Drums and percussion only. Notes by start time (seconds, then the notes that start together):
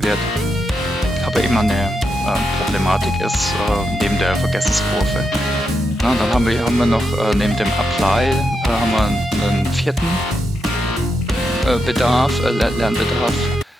0.02 snare, open hi-hat
0.37 open hi-hat
0.69 kick, open hi-hat
1.02 kick, open hi-hat
1.35 snare, open hi-hat
1.68 open hi-hat
2.01 kick, open hi-hat
2.35 open hi-hat
2.67 snare, open hi-hat
3.01 open hi-hat
3.34 kick, open hi-hat
3.67 kick, open hi-hat
4.00 snare, open hi-hat
4.35 open hi-hat
4.68 kick, open hi-hat
5.01 kick, open hi-hat
5.34 snare, open hi-hat
5.68 open hi-hat
6.00 kick, open hi-hat
6.33 kick, open hi-hat
6.67 snare, open hi-hat
7.00 open hi-hat
7.33 kick, open hi-hat
7.66 open hi-hat
7.98 snare, open hi-hat
8.32 open hi-hat
8.65 kick, open hi-hat
8.98 kick, open hi-hat
9.32 snare, open hi-hat
9.65 open hi-hat
9.97 kick, open hi-hat
10.31 open hi-hat
10.64 snare, open hi-hat
10.96 open hi-hat
11.30 kick, open hi-hat
11.63 kick, open hi-hat
11.95 snare, open hi-hat
12.29 open hi-hat
12.61 kick, open hi-hat
12.94 open hi-hat
13.28 snare, open hi-hat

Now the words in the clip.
wird, aber immer eine äh, Problematik ist äh, neben der Vergessenskurve. Na, dann haben wir, haben wir noch äh, neben dem Apply äh, haben wir einen vierten äh, Bedarf, äh, Lernbedarf.